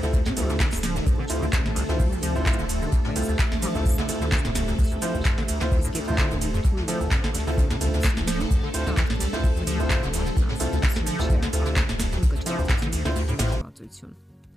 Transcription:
Already playing: A3 D4 G4 A4 C5 E5
0.03 D2 D3 C4 E4 F4 A4, snare, shaker
0.13 D2, kick, closed hi-hat, shaker
0.26 A2, snare, shaker
0.37 C2 D2 C4 E4 F4 A4, closed hi-hat, open hi-hat, ride, shaker
0.49 D2, snare, shaker
0.60 D2, kick, snare, clap, closed hi-hat, shaker
0.72 D1 D2, snare, shaker
0.83 F3, snare, closed hi-hat, open hi-hat, ride, shaker
0.96 D1, snare, shaker
1.06 D2 A2, kick, closed hi-hat, shaker
1.19 D3
1.30 D2 C4 E4 F4 C5, closed hi-hat, open hi-hat, ride, shaker
1.42 D2 D3, shaker
1.53 D2, kick, snare, clap, closed hi-hat, shaker
1.66 A1 A2, snare
1.76 C2, closed hi-hat, open hi-hat, ride, shaker
1.89 D2 C4 E4 F4 C5, snare, shaker
1.99 D2, kick, open hi-hat, shaker
2.12 D2, shaker
2.22 D2 F3, closed hi-hat, open hi-hat, ride, shaker
2.35 D1 C4 E4 F4 C5, shaker
2.46 A2, kick, snare, clap, closed hi-hat, shaker
2.59 D1 D3, snare, shaker
2.69 D2, closed hi-hat, open hi-hat, ride, shaker
2.82 D3, shaker
2.92 D2, kick, closed hi-hat, shaker
3.05 A2, snare
3.15 C2 C4 E4 F4 A4, closed hi-hat, open hi-hat, ride, shaker
3.29 D2, shaker
3.39 D2, kick, snare, clap, closed hi-hat, shaker
3.52 A1 D2, snare
3.62 F3, closed hi-hat, open hi-hat, ride, shaker
3.75 D1 D2 C4 E4 F4 A4, snare, shaker
3.86 A2, kick, closed hi-hat, shaker
3.98 D3, snare, shaker
4.09 D2 C4 E4 F4 A4, closed hi-hat, open hi-hat, ride, shaker
4.22 D3, snare, shaker
4.32 D2, kick, snare, clap, closed hi-hat, shaker
4.45 D1 A2, snare, shaker
4.55 C2, snare, closed hi-hat, open hi-hat, ride, shaker
4.67 D2, snare, shaker
4.79 D2, kick, closed hi-hat, shaker
4.91 D2, shaker
5.02 F3 C4 E4 F4 C5, closed hi-hat, open hi-hat, ride, shaker
5.15 D1 D2, shaker
5.25 A2, kick, snare, clap, closed hi-hat, shaker
5.38 A1 D3, snare
5.48 D2, closed hi-hat, open hi-hat, ride, shaker
5.60 D2 D3 C4 E4 F4 C5, snare, shaker
5.72 D2, kick, open hi-hat, shaker
5.84 A2, shaker
5.95 D2, open hi-hat, ride, shaker
6.08 D3 C4 E4 F4 C5, shaker
6.18 D3, kick, snare, clap, closed hi-hat, shaker
6.31 D1 D2, snare, shaker
6.41 D2, closed hi-hat, open hi-hat, ride, shaker
6.54 F2, shaker
6.64 D2 A3 A4, kick, closed hi-hat, shaker
6.77 D2, snare
6.88 F3 C4 E4 F4 A4, closed hi-hat, open hi-hat, ride, shaker
7.01 D1 D2, shaker
7.07 A5
7.11 A2, kick, snare, clap, closed hi-hat, shaker
7.24 A1 D3, snare
7.34 D2, closed hi-hat, open hi-hat, ride, shaker
7.47 D2 D3 C4 E4 F4 A4, snare, shaker
7.58 D2, kick, closed hi-hat, shaker
7.70 A2, snare, shaker
7.81 C2 D2 C4 E4 F4 A4, closed hi-hat, open hi-hat, ride, shaker
7.94 D2, snare, shaker
8.04 D2, kick, snare, clap, closed hi-hat, shaker
8.17 D1 D2, snare, shaker
8.27 F3, snare, closed hi-hat, open hi-hat, ride, shaker
8.40 D1, snare, shaker
8.51 D2 A2, kick, closed hi-hat, shaker
8.63 D3
8.74 D2 C4 E4 F4 C5, closed hi-hat, open hi-hat, ride, shaker
8.87 D2 D3, shaker
8.97 D2, kick, snare, clap, closed hi-hat, shaker
9.10 A1 A2, snare
9.20 C2, closed hi-hat, open hi-hat, ride, shaker
9.33 D2 C4 E4 F4 C5, snare, shaker
9.44 D2, kick, open hi-hat, shaker
9.56 D2, shaker
9.67 D2 F3, closed hi-hat, open hi-hat, ride, shaker
9.80 D1 C4 E4 F4 C5, shaker
9.90 A2, kick, snare, clap, closed hi-hat, shaker
10.03 D1 D3, snare, shaker
10.13 D2, closed hi-hat, open hi-hat, ride, shaker
10.26 D3, shaker
10.37 D2, kick, closed hi-hat, shaker
10.49 A2, snare
10.59 C2 C4 E4 F4 A4, closed hi-hat, open hi-hat, ride, shaker
10.73 D2, shaker
10.83 D2, kick, snare, clap, closed hi-hat, shaker
10.96 A1 D2, snare
11.06 F3, closed hi-hat, open hi-hat, ride, shaker
11.19 D1 D2 C4 E4 F4 A4, snare, shaker
11.30 A2, kick, closed hi-hat, shaker
11.42 D3, snare, shaker
11.52 D2 C4 E4 F4 A4, closed hi-hat, open hi-hat, ride, shaker
11.66 D3, snare, shaker
11.76 D2, kick, snare, clap, closed hi-hat, shaker
11.89 D1 A2, snare, shaker
12.00 C2, snare, closed hi-hat, open hi-hat, ride, shaker
12.12 D2, snare, shaker
12.22 D2, kick, closed hi-hat, shaker
12.36 D2, shaker
12.46 F3 C4 E4 F4 C5, closed hi-hat, open hi-hat, ride, shaker
12.59 D1 D2, shaker
12.69 A2, kick, snare, clap, closed hi-hat, shaker
12.82 A1 D3, snare, shaker
12.93 D2, closed hi-hat, open hi-hat, ride, shaker
13.05 D2 D3 C4 E4 F4 C5, snare, shaker
13.16 D2, open hi-hat, shaker
13.29 A2, shaker
13.39 A1 A2 C4 E4 F4 C5, snare, closed hi-hat, open hi-hat, ride, shaker
13.51 D3, snare, shaker

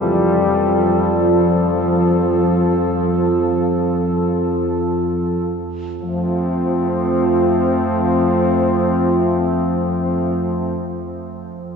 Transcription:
Already playing: F2 F3 G3 F4 A4
1.16 F3
6.01 F2 F3 A3 C4

